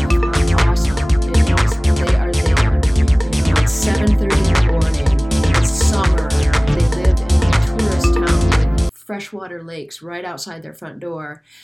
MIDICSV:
0, 0, Header, 1, 6, 480
1, 0, Start_track
1, 0, Key_signature, -1, "minor"
1, 0, Tempo, 495868
1, 1061, Time_signature, 4, 2, 24, 8
1, 8608, End_track
2, 0, Start_track
2, 0, Title_t, "Marimba"
2, 0, Program_c, 0, 12
2, 101, Note_on_c, 0, 65, 88
2, 178, Note_off_c, 0, 65, 0
2, 221, Note_on_c, 0, 65, 79
2, 298, Note_off_c, 0, 65, 0
2, 7782, Note_on_c, 0, 65, 90
2, 7858, Note_off_c, 0, 65, 0
2, 7902, Note_on_c, 0, 65, 77
2, 7978, Note_off_c, 0, 65, 0
2, 8608, End_track
3, 0, Start_track
3, 0, Title_t, "Analog synth pad"
3, 0, Program_c, 1, 89
3, 0, Note_on_c, 1, 50, 84
3, 0, Note_on_c, 1, 57, 76
3, 0, Note_on_c, 1, 60, 76
3, 0, Note_on_c, 1, 65, 91
3, 2966, Note_off_c, 1, 65, 0
3, 2981, Note_on_c, 1, 64, 91
3, 6806, Note_off_c, 1, 64, 0
3, 6821, Note_on_c, 1, 65, 92
3, 8608, Note_off_c, 1, 50, 0
3, 8608, Note_off_c, 1, 57, 0
3, 8608, Note_off_c, 1, 60, 0
3, 8608, Note_off_c, 1, 65, 0
3, 8608, End_track
4, 0, Start_track
4, 0, Title_t, "Acid bass"
4, 0, Program_c, 2, 38
4, 101, Note_on_c, 2, 38, 83
4, 167, Note_off_c, 2, 38, 0
4, 341, Note_on_c, 2, 38, 102
4, 407, Note_off_c, 2, 38, 0
4, 461, Note_on_c, 2, 41, 81
4, 560, Note_off_c, 2, 41, 0
4, 581, Note_on_c, 2, 45, 99
4, 680, Note_off_c, 2, 45, 0
4, 821, Note_on_c, 2, 38, 81
4, 887, Note_off_c, 2, 38, 0
4, 941, Note_on_c, 2, 38, 80
4, 1007, Note_off_c, 2, 38, 0
4, 1061, Note_on_c, 2, 38, 83
4, 1127, Note_off_c, 2, 38, 0
4, 1301, Note_on_c, 2, 38, 104
4, 1367, Note_off_c, 2, 38, 0
4, 1422, Note_on_c, 2, 41, 77
4, 1520, Note_off_c, 2, 41, 0
4, 1541, Note_on_c, 2, 45, 101
4, 1640, Note_off_c, 2, 45, 0
4, 1781, Note_on_c, 2, 38, 77
4, 1847, Note_off_c, 2, 38, 0
4, 1901, Note_on_c, 2, 38, 78
4, 1967, Note_off_c, 2, 38, 0
4, 2021, Note_on_c, 2, 38, 83
4, 2087, Note_off_c, 2, 38, 0
4, 2261, Note_on_c, 2, 38, 101
4, 2327, Note_off_c, 2, 38, 0
4, 2382, Note_on_c, 2, 41, 80
4, 2480, Note_off_c, 2, 41, 0
4, 2501, Note_on_c, 2, 45, 99
4, 2601, Note_off_c, 2, 45, 0
4, 2741, Note_on_c, 2, 38, 77
4, 2807, Note_off_c, 2, 38, 0
4, 2861, Note_on_c, 2, 38, 77
4, 2927, Note_off_c, 2, 38, 0
4, 2981, Note_on_c, 2, 38, 84
4, 3047, Note_off_c, 2, 38, 0
4, 3221, Note_on_c, 2, 38, 106
4, 3287, Note_off_c, 2, 38, 0
4, 3342, Note_on_c, 2, 41, 79
4, 3440, Note_off_c, 2, 41, 0
4, 3461, Note_on_c, 2, 45, 102
4, 3560, Note_off_c, 2, 45, 0
4, 3701, Note_on_c, 2, 38, 77
4, 3767, Note_off_c, 2, 38, 0
4, 3821, Note_on_c, 2, 38, 79
4, 3887, Note_off_c, 2, 38, 0
4, 3941, Note_on_c, 2, 38, 84
4, 4007, Note_off_c, 2, 38, 0
4, 4181, Note_on_c, 2, 38, 103
4, 4247, Note_off_c, 2, 38, 0
4, 4301, Note_on_c, 2, 41, 78
4, 4400, Note_off_c, 2, 41, 0
4, 4421, Note_on_c, 2, 45, 102
4, 4520, Note_off_c, 2, 45, 0
4, 4661, Note_on_c, 2, 38, 80
4, 4727, Note_off_c, 2, 38, 0
4, 4781, Note_on_c, 2, 38, 80
4, 4847, Note_off_c, 2, 38, 0
4, 4900, Note_on_c, 2, 38, 87
4, 4967, Note_off_c, 2, 38, 0
4, 5140, Note_on_c, 2, 38, 106
4, 5207, Note_off_c, 2, 38, 0
4, 5261, Note_on_c, 2, 41, 79
4, 5360, Note_off_c, 2, 41, 0
4, 5381, Note_on_c, 2, 45, 102
4, 5480, Note_off_c, 2, 45, 0
4, 5621, Note_on_c, 2, 38, 76
4, 5687, Note_off_c, 2, 38, 0
4, 5741, Note_on_c, 2, 38, 76
4, 5807, Note_off_c, 2, 38, 0
4, 5861, Note_on_c, 2, 38, 81
4, 5927, Note_off_c, 2, 38, 0
4, 6101, Note_on_c, 2, 38, 99
4, 6341, Note_on_c, 2, 45, 82
4, 6356, Note_off_c, 2, 38, 0
4, 6381, Note_off_c, 2, 45, 0
4, 6461, Note_on_c, 2, 50, 77
4, 6527, Note_off_c, 2, 50, 0
4, 6581, Note_on_c, 2, 45, 105
4, 6647, Note_off_c, 2, 45, 0
4, 6821, Note_on_c, 2, 38, 86
4, 6887, Note_off_c, 2, 38, 0
4, 7061, Note_on_c, 2, 38, 107
4, 7127, Note_off_c, 2, 38, 0
4, 7181, Note_on_c, 2, 41, 80
4, 7280, Note_off_c, 2, 41, 0
4, 7301, Note_on_c, 2, 45, 102
4, 7400, Note_off_c, 2, 45, 0
4, 7541, Note_on_c, 2, 38, 75
4, 7607, Note_off_c, 2, 38, 0
4, 7661, Note_on_c, 2, 38, 78
4, 7727, Note_off_c, 2, 38, 0
4, 7781, Note_on_c, 2, 38, 83
4, 7847, Note_off_c, 2, 38, 0
4, 8021, Note_on_c, 2, 38, 101
4, 8087, Note_off_c, 2, 38, 0
4, 8141, Note_on_c, 2, 41, 78
4, 8240, Note_off_c, 2, 41, 0
4, 8261, Note_on_c, 2, 45, 102
4, 8360, Note_off_c, 2, 45, 0
4, 8501, Note_on_c, 2, 38, 79
4, 8567, Note_off_c, 2, 38, 0
4, 8608, End_track
5, 0, Start_track
5, 0, Title_t, "Sub bass"
5, 0, Program_c, 3, 38
5, 340, Note_on_c, 3, 33, 92
5, 896, Note_off_c, 3, 33, 0
5, 1301, Note_on_c, 3, 38, 93
5, 1393, Note_off_c, 3, 38, 0
5, 1421, Note_on_c, 3, 33, 89
5, 1513, Note_off_c, 3, 33, 0
5, 1781, Note_on_c, 3, 38, 82
5, 1873, Note_off_c, 3, 38, 0
5, 2381, Note_on_c, 3, 38, 98
5, 2473, Note_off_c, 3, 38, 0
5, 2621, Note_on_c, 3, 38, 82
5, 2713, Note_off_c, 3, 38, 0
5, 2861, Note_on_c, 3, 38, 99
5, 2953, Note_off_c, 3, 38, 0
5, 2981, Note_on_c, 3, 38, 100
5, 3073, Note_off_c, 3, 38, 0
5, 3221, Note_on_c, 3, 38, 96
5, 3313, Note_off_c, 3, 38, 0
5, 3341, Note_on_c, 3, 33, 86
5, 3433, Note_off_c, 3, 33, 0
5, 3701, Note_on_c, 3, 38, 85
5, 3793, Note_off_c, 3, 38, 0
5, 4181, Note_on_c, 3, 33, 96
5, 4737, Note_off_c, 3, 33, 0
5, 5141, Note_on_c, 3, 38, 94
5, 5233, Note_off_c, 3, 38, 0
5, 5262, Note_on_c, 3, 33, 86
5, 5353, Note_off_c, 3, 33, 0
5, 5621, Note_on_c, 3, 38, 85
5, 5714, Note_off_c, 3, 38, 0
5, 6462, Note_on_c, 3, 26, 92
5, 6554, Note_off_c, 3, 26, 0
5, 6821, Note_on_c, 3, 38, 100
5, 6914, Note_off_c, 3, 38, 0
5, 7062, Note_on_c, 3, 38, 95
5, 7154, Note_off_c, 3, 38, 0
5, 7182, Note_on_c, 3, 33, 84
5, 7273, Note_off_c, 3, 33, 0
5, 7541, Note_on_c, 3, 38, 84
5, 7634, Note_off_c, 3, 38, 0
5, 8021, Note_on_c, 3, 33, 92
5, 8577, Note_off_c, 3, 33, 0
5, 8608, End_track
6, 0, Start_track
6, 0, Title_t, "Drums"
6, 101, Note_on_c, 9, 36, 120
6, 101, Note_on_c, 9, 42, 69
6, 198, Note_off_c, 9, 36, 0
6, 198, Note_off_c, 9, 42, 0
6, 222, Note_on_c, 9, 37, 57
6, 318, Note_off_c, 9, 37, 0
6, 338, Note_on_c, 9, 39, 63
6, 341, Note_on_c, 9, 46, 104
6, 435, Note_off_c, 9, 39, 0
6, 438, Note_off_c, 9, 46, 0
6, 462, Note_on_c, 9, 42, 55
6, 558, Note_off_c, 9, 42, 0
6, 578, Note_on_c, 9, 39, 125
6, 581, Note_on_c, 9, 36, 125
6, 581, Note_on_c, 9, 37, 58
6, 581, Note_on_c, 9, 42, 68
6, 675, Note_off_c, 9, 39, 0
6, 678, Note_off_c, 9, 36, 0
6, 678, Note_off_c, 9, 37, 0
6, 678, Note_off_c, 9, 42, 0
6, 821, Note_on_c, 9, 36, 84
6, 821, Note_on_c, 9, 46, 105
6, 918, Note_off_c, 9, 36, 0
6, 918, Note_off_c, 9, 46, 0
6, 942, Note_on_c, 9, 37, 54
6, 942, Note_on_c, 9, 42, 53
6, 1039, Note_off_c, 9, 37, 0
6, 1039, Note_off_c, 9, 42, 0
6, 1061, Note_on_c, 9, 36, 117
6, 1061, Note_on_c, 9, 42, 67
6, 1158, Note_off_c, 9, 36, 0
6, 1158, Note_off_c, 9, 42, 0
6, 1182, Note_on_c, 9, 42, 38
6, 1278, Note_off_c, 9, 42, 0
6, 1301, Note_on_c, 9, 37, 60
6, 1301, Note_on_c, 9, 46, 112
6, 1398, Note_off_c, 9, 37, 0
6, 1398, Note_off_c, 9, 46, 0
6, 1421, Note_on_c, 9, 38, 36
6, 1421, Note_on_c, 9, 42, 52
6, 1518, Note_off_c, 9, 38, 0
6, 1518, Note_off_c, 9, 42, 0
6, 1538, Note_on_c, 9, 39, 127
6, 1541, Note_on_c, 9, 36, 124
6, 1541, Note_on_c, 9, 42, 69
6, 1634, Note_off_c, 9, 39, 0
6, 1637, Note_off_c, 9, 42, 0
6, 1638, Note_off_c, 9, 36, 0
6, 1661, Note_on_c, 9, 37, 57
6, 1661, Note_on_c, 9, 42, 38
6, 1758, Note_off_c, 9, 37, 0
6, 1758, Note_off_c, 9, 42, 0
6, 1781, Note_on_c, 9, 46, 111
6, 1878, Note_off_c, 9, 46, 0
6, 1901, Note_on_c, 9, 42, 55
6, 1998, Note_off_c, 9, 42, 0
6, 2018, Note_on_c, 9, 39, 64
6, 2021, Note_on_c, 9, 36, 127
6, 2021, Note_on_c, 9, 37, 56
6, 2021, Note_on_c, 9, 42, 66
6, 2114, Note_off_c, 9, 39, 0
6, 2117, Note_off_c, 9, 37, 0
6, 2117, Note_off_c, 9, 42, 0
6, 2118, Note_off_c, 9, 36, 0
6, 2260, Note_on_c, 9, 46, 108
6, 2357, Note_off_c, 9, 46, 0
6, 2381, Note_on_c, 9, 36, 65
6, 2381, Note_on_c, 9, 37, 61
6, 2381, Note_on_c, 9, 42, 55
6, 2478, Note_off_c, 9, 36, 0
6, 2478, Note_off_c, 9, 37, 0
6, 2478, Note_off_c, 9, 42, 0
6, 2498, Note_on_c, 9, 39, 124
6, 2501, Note_on_c, 9, 36, 125
6, 2501, Note_on_c, 9, 42, 67
6, 2595, Note_off_c, 9, 39, 0
6, 2598, Note_off_c, 9, 36, 0
6, 2598, Note_off_c, 9, 42, 0
6, 2741, Note_on_c, 9, 36, 87
6, 2741, Note_on_c, 9, 37, 57
6, 2741, Note_on_c, 9, 46, 108
6, 2838, Note_off_c, 9, 36, 0
6, 2838, Note_off_c, 9, 37, 0
6, 2838, Note_off_c, 9, 46, 0
6, 2861, Note_on_c, 9, 42, 52
6, 2958, Note_off_c, 9, 42, 0
6, 2981, Note_on_c, 9, 36, 127
6, 2981, Note_on_c, 9, 42, 61
6, 3077, Note_off_c, 9, 42, 0
6, 3078, Note_off_c, 9, 36, 0
6, 3101, Note_on_c, 9, 37, 60
6, 3101, Note_on_c, 9, 42, 37
6, 3198, Note_off_c, 9, 37, 0
6, 3198, Note_off_c, 9, 42, 0
6, 3220, Note_on_c, 9, 46, 116
6, 3317, Note_off_c, 9, 46, 0
6, 3341, Note_on_c, 9, 38, 37
6, 3341, Note_on_c, 9, 42, 52
6, 3438, Note_off_c, 9, 38, 0
6, 3438, Note_off_c, 9, 42, 0
6, 3458, Note_on_c, 9, 39, 120
6, 3461, Note_on_c, 9, 36, 123
6, 3461, Note_on_c, 9, 37, 63
6, 3461, Note_on_c, 9, 42, 66
6, 3554, Note_off_c, 9, 39, 0
6, 3558, Note_off_c, 9, 36, 0
6, 3558, Note_off_c, 9, 37, 0
6, 3558, Note_off_c, 9, 42, 0
6, 3581, Note_on_c, 9, 42, 35
6, 3678, Note_off_c, 9, 42, 0
6, 3701, Note_on_c, 9, 46, 113
6, 3798, Note_off_c, 9, 46, 0
6, 3822, Note_on_c, 9, 37, 60
6, 3822, Note_on_c, 9, 42, 51
6, 3918, Note_off_c, 9, 37, 0
6, 3918, Note_off_c, 9, 42, 0
6, 3941, Note_on_c, 9, 36, 126
6, 3941, Note_on_c, 9, 42, 63
6, 4038, Note_off_c, 9, 36, 0
6, 4038, Note_off_c, 9, 42, 0
6, 4178, Note_on_c, 9, 39, 61
6, 4181, Note_on_c, 9, 37, 64
6, 4181, Note_on_c, 9, 46, 111
6, 4275, Note_off_c, 9, 39, 0
6, 4278, Note_off_c, 9, 37, 0
6, 4278, Note_off_c, 9, 46, 0
6, 4301, Note_on_c, 9, 42, 53
6, 4398, Note_off_c, 9, 42, 0
6, 4418, Note_on_c, 9, 39, 120
6, 4421, Note_on_c, 9, 36, 125
6, 4421, Note_on_c, 9, 42, 65
6, 4515, Note_off_c, 9, 39, 0
6, 4518, Note_off_c, 9, 36, 0
6, 4518, Note_off_c, 9, 42, 0
6, 4541, Note_on_c, 9, 37, 62
6, 4638, Note_off_c, 9, 37, 0
6, 4660, Note_on_c, 9, 46, 108
6, 4661, Note_on_c, 9, 36, 89
6, 4757, Note_off_c, 9, 46, 0
6, 4758, Note_off_c, 9, 36, 0
6, 4781, Note_on_c, 9, 42, 51
6, 4878, Note_off_c, 9, 42, 0
6, 4901, Note_on_c, 9, 36, 123
6, 4901, Note_on_c, 9, 37, 60
6, 4901, Note_on_c, 9, 42, 59
6, 4998, Note_off_c, 9, 36, 0
6, 4998, Note_off_c, 9, 37, 0
6, 4998, Note_off_c, 9, 42, 0
6, 5022, Note_on_c, 9, 42, 36
6, 5118, Note_off_c, 9, 42, 0
6, 5141, Note_on_c, 9, 46, 112
6, 5238, Note_off_c, 9, 46, 0
6, 5261, Note_on_c, 9, 37, 63
6, 5261, Note_on_c, 9, 38, 37
6, 5261, Note_on_c, 9, 42, 49
6, 5358, Note_off_c, 9, 37, 0
6, 5358, Note_off_c, 9, 38, 0
6, 5358, Note_off_c, 9, 42, 0
6, 5378, Note_on_c, 9, 39, 119
6, 5381, Note_on_c, 9, 36, 124
6, 5381, Note_on_c, 9, 42, 64
6, 5475, Note_off_c, 9, 39, 0
6, 5478, Note_off_c, 9, 36, 0
6, 5478, Note_off_c, 9, 42, 0
6, 5501, Note_on_c, 9, 42, 35
6, 5598, Note_off_c, 9, 42, 0
6, 5621, Note_on_c, 9, 37, 64
6, 5621, Note_on_c, 9, 46, 114
6, 5718, Note_off_c, 9, 37, 0
6, 5718, Note_off_c, 9, 46, 0
6, 5742, Note_on_c, 9, 42, 50
6, 5839, Note_off_c, 9, 42, 0
6, 5858, Note_on_c, 9, 39, 59
6, 5861, Note_on_c, 9, 36, 124
6, 5861, Note_on_c, 9, 42, 59
6, 5955, Note_off_c, 9, 39, 0
6, 5958, Note_off_c, 9, 36, 0
6, 5958, Note_off_c, 9, 42, 0
6, 5982, Note_on_c, 9, 37, 60
6, 5982, Note_on_c, 9, 42, 35
6, 6078, Note_off_c, 9, 37, 0
6, 6078, Note_off_c, 9, 42, 0
6, 6101, Note_on_c, 9, 46, 105
6, 6198, Note_off_c, 9, 46, 0
6, 6222, Note_on_c, 9, 36, 66
6, 6222, Note_on_c, 9, 42, 51
6, 6318, Note_off_c, 9, 36, 0
6, 6319, Note_off_c, 9, 42, 0
6, 6338, Note_on_c, 9, 39, 116
6, 6341, Note_on_c, 9, 36, 122
6, 6341, Note_on_c, 9, 37, 62
6, 6341, Note_on_c, 9, 42, 61
6, 6435, Note_off_c, 9, 39, 0
6, 6438, Note_off_c, 9, 36, 0
6, 6438, Note_off_c, 9, 37, 0
6, 6438, Note_off_c, 9, 42, 0
6, 6462, Note_on_c, 9, 38, 62
6, 6558, Note_off_c, 9, 38, 0
6, 6581, Note_on_c, 9, 36, 86
6, 6582, Note_on_c, 9, 46, 107
6, 6678, Note_off_c, 9, 36, 0
6, 6678, Note_off_c, 9, 46, 0
6, 6702, Note_on_c, 9, 37, 58
6, 6702, Note_on_c, 9, 42, 49
6, 6799, Note_off_c, 9, 37, 0
6, 6799, Note_off_c, 9, 42, 0
6, 6821, Note_on_c, 9, 36, 117
6, 6821, Note_on_c, 9, 37, 60
6, 6821, Note_on_c, 9, 42, 64
6, 6918, Note_off_c, 9, 36, 0
6, 6918, Note_off_c, 9, 37, 0
6, 6918, Note_off_c, 9, 42, 0
6, 6942, Note_on_c, 9, 42, 35
6, 7039, Note_off_c, 9, 42, 0
6, 7062, Note_on_c, 9, 46, 107
6, 7158, Note_off_c, 9, 46, 0
6, 7182, Note_on_c, 9, 37, 60
6, 7182, Note_on_c, 9, 38, 39
6, 7182, Note_on_c, 9, 42, 49
6, 7279, Note_off_c, 9, 37, 0
6, 7279, Note_off_c, 9, 38, 0
6, 7279, Note_off_c, 9, 42, 0
6, 7299, Note_on_c, 9, 39, 116
6, 7301, Note_on_c, 9, 36, 119
6, 7302, Note_on_c, 9, 42, 64
6, 7396, Note_off_c, 9, 39, 0
6, 7398, Note_off_c, 9, 36, 0
6, 7399, Note_off_c, 9, 42, 0
6, 7422, Note_on_c, 9, 42, 35
6, 7519, Note_off_c, 9, 42, 0
6, 7542, Note_on_c, 9, 37, 63
6, 7542, Note_on_c, 9, 46, 109
6, 7639, Note_off_c, 9, 37, 0
6, 7639, Note_off_c, 9, 46, 0
6, 7662, Note_on_c, 9, 42, 52
6, 7759, Note_off_c, 9, 42, 0
6, 7781, Note_on_c, 9, 36, 120
6, 7782, Note_on_c, 9, 42, 61
6, 7878, Note_off_c, 9, 36, 0
6, 7879, Note_off_c, 9, 42, 0
6, 7902, Note_on_c, 9, 37, 62
6, 7999, Note_off_c, 9, 37, 0
6, 8018, Note_on_c, 9, 39, 61
6, 8021, Note_on_c, 9, 46, 105
6, 8115, Note_off_c, 9, 39, 0
6, 8118, Note_off_c, 9, 46, 0
6, 8142, Note_on_c, 9, 42, 52
6, 8239, Note_off_c, 9, 42, 0
6, 8259, Note_on_c, 9, 39, 111
6, 8261, Note_on_c, 9, 36, 119
6, 8262, Note_on_c, 9, 37, 64
6, 8262, Note_on_c, 9, 42, 63
6, 8355, Note_off_c, 9, 39, 0
6, 8358, Note_off_c, 9, 36, 0
6, 8359, Note_off_c, 9, 37, 0
6, 8359, Note_off_c, 9, 42, 0
6, 8501, Note_on_c, 9, 36, 85
6, 8501, Note_on_c, 9, 46, 102
6, 8598, Note_off_c, 9, 36, 0
6, 8598, Note_off_c, 9, 46, 0
6, 8608, End_track
0, 0, End_of_file